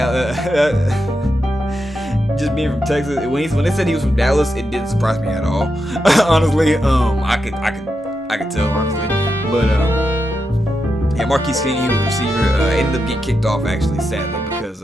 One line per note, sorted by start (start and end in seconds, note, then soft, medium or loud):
0.00 0.66 D2 loud
0.00 0.31 F3 medium
0.00 0.31 F4 medium
0.00 0.31 F5 medium
0.37 0.66 F3 loud
0.37 0.66 F4 medium
0.37 0.66 F5 medium
0.72 1.21 G1 loud
0.72 0.87 A#3 medium
0.72 0.87 A#4 medium
0.72 0.87 D5 medium
0.90 1.04 G3 medium
0.90 1.04 G4 medium
0.90 1.05 G5 medium
1.08 1.36 A#3 medium
1.08 1.36 A#4 medium
1.08 1.36 D5 medium
1.23 2.05 C2 medium
1.43 1.57 G3 medium
1.43 1.57 G4 medium
1.43 1.57 G5 medium
1.59 1.88 G3 medium
1.59 1.88 G4 medium
1.59 1.88 G5 medium
1.95 2.23 G3 medium
1.95 2.23 G4 medium
1.95 2.23 G5 medium
2.12 2.44 A1 medium
2.29 2.43 C#4 medium
2.29 2.44 C#5 medium
2.29 2.44 E5 medium
2.46 2.62 C#2 medium
2.46 2.75 C#4 medium
2.46 2.75 C#5 medium
2.46 2.75 E5 medium
2.63 3.45 D2 medium
2.81 3.10 F3 medium
2.81 3.10 F4 medium
2.81 3.10 F5 loud
3.17 3.45 F3 medium
3.17 3.45 F4 loud
3.17 3.45 F5 medium
3.50 3.99 G1 loud
3.50 3.65 A#3 medium
3.50 3.65 A#4 medium
3.50 3.66 D5 medium
3.68 3.83 G3 medium
3.68 3.83 G4 medium
3.68 3.83 G5 medium
3.86 4.15 A#3 medium
3.86 4.15 A#4 medium
3.86 4.15 D5 medium
4.03 4.85 C2 loud
4.21 4.35 G3 medium
4.21 4.35 G4 loud
4.21 4.35 G5 medium
4.38 4.67 G3 medium
4.38 4.67 G4 medium
4.38 4.67 G5 medium
4.73 5.02 G3 medium
4.73 5.02 G4 medium
4.73 5.02 G5 medium
4.90 5.23 A1 loud
5.08 5.22 C#4 medium
5.08 5.22 C#5 medium
5.08 5.23 E5 medium
5.26 5.42 C#2 medium
5.26 5.54 C#4 medium
5.26 5.54 C#5 medium
5.26 5.55 E5 medium
5.43 6.24 D2 loud
5.60 5.89 F3 medium
5.60 5.89 F4 loud
5.60 5.89 F5 medium
5.95 6.24 F3 loud
5.95 6.24 F4 loud
5.95 6.24 F5 medium
6.30 6.79 G1 loud
6.30 6.44 A#3 medium
6.30 6.45 A#4 medium
6.30 6.45 D5 medium
6.48 6.62 G3 medium
6.48 6.62 G4 medium
6.48 6.62 G5 medium
6.65 6.94 A#3 medium
6.65 6.94 A#4 medium
6.65 6.94 D5 medium
6.82 7.64 C2 loud
7.00 7.14 G3 medium
7.00 7.14 G4 medium
7.00 7.15 G5 medium
7.17 7.46 G3 medium
7.17 7.46 G4 medium
7.17 7.46 G5 medium
7.52 7.81 G3 medium
7.52 7.81 G4 medium
7.52 7.81 G5 medium
7.87 8.01 C#4 medium
7.87 8.01 C#5 medium
7.87 8.02 E5 medium
8.05 8.33 C#4 medium
8.05 8.34 C#5 medium
8.05 8.34 E5 medium
8.40 8.54 F3 medium
8.40 8.54 F4 medium
8.40 8.54 F5 medium
8.57 9.06 D2 loud
8.57 8.90 D4 medium
8.57 8.90 D5 medium
8.74 9.03 A3 medium
8.74 9.03 A4 medium
8.74 9.04 C5 medium
8.92 9.10 F3 medium
8.92 9.09 F4 medium
9.09 9.58 G1 medium
9.09 9.42 G3 medium
9.09 9.23 A#3 medium
9.09 9.42 G4 loud
9.09 9.23 A#4 medium
9.09 9.24 D5 medium
9.26 9.41 F3 medium
9.26 9.41 F4 medium
9.26 9.41 F5 medium
9.43 9.72 A#2 medium
9.43 9.80 A3 medium
9.43 9.73 G4 medium
9.43 9.79 A4 loud
9.43 9.73 D5 medium
9.62 10.43 C2 loud
9.79 9.93 E3 loud
9.79 10.46 A#3 medium
9.79 9.93 E4 loud
9.79 10.45 A#4 loud
9.79 9.94 E5 medium
9.96 10.25 E3 medium
9.96 10.25 E4 medium
9.96 10.25 E5 medium
10.31 10.60 G3 medium
10.31 10.60 G4 medium
10.31 10.60 A#4 medium
10.49 10.82 A1 medium
10.66 10.81 C#3 medium
10.66 10.81 C#4 medium
10.66 10.81 C#5 medium
10.83 11.00 C#2 medium
10.83 10.98 E3 medium
10.83 10.98 E4 medium
10.83 10.98 G4 medium
11.01 11.83 D2 loud
11.01 11.16 E3 medium
11.01 11.16 E4 medium
11.01 11.16 G4 medium
11.19 11.48 F3 loud
11.19 11.48 F4 loud
11.19 11.48 F5 loud
11.38 11.70 D4 medium
11.38 11.70 D5 medium
11.54 11.82 A3 medium
11.54 11.83 A4 medium
11.54 11.83 C5 medium
11.73 11.90 F3 medium
11.73 11.90 F4 loud
11.89 12.38 G1 medium
11.89 12.21 G3 medium
11.89 12.03 A#3 medium
11.89 12.21 G4 loud
11.89 12.03 A#4 medium
11.89 12.03 D5 medium
12.06 12.20 F3 medium
12.06 12.21 F4 medium
12.06 12.21 F5 medium
12.24 12.52 A#2 medium
12.24 12.59 A3 medium
12.24 12.53 G4 medium
12.24 12.59 A4 loud
12.24 12.53 D5 medium
12.41 13.23 C2 loud
12.59 12.73 E3 loud
12.59 13.24 A#3 medium
12.59 12.73 E4 loud
12.59 13.25 A#4 medium
12.59 12.73 E5 medium
12.76 13.05 E3 medium
12.76 13.05 E4 medium
12.76 13.05 E5 medium
13.11 13.39 G3 medium
13.11 13.40 G4 medium
13.11 13.40 A#4 medium
13.28 13.61 A1 loud
13.45 13.60 C#3 medium
13.45 13.60 C#4 medium
13.45 13.60 C#5 medium
13.63 13.80 C#2 medium
13.63 13.77 E3 medium
13.63 13.77 E4 medium
13.63 13.77 G4 medium
13.80 14.62 D2 loud
13.80 13.95 E3 medium
13.80 13.95 E4 medium
13.80 13.95 G4 medium
13.98 14.27 F3 medium
13.98 14.27 F4 loud
13.98 14.27 F5 medium
14.17 14.49 D4 medium
14.17 14.49 D5 medium
14.33 14.62 A3 medium
14.33 14.62 A4 medium
14.33 14.62 C5 medium
14.51 14.58 F3 medium
14.51 14.59 F4 medium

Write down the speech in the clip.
uh, just being from Texas, when he, when they said he was from Dallas, it didn't surprise me at all. honestly, um, I could I could I could tell honestly, but um, yeah, Marquise King, he was a receiver. Uh, ended up getting kicked off actually, sadly, because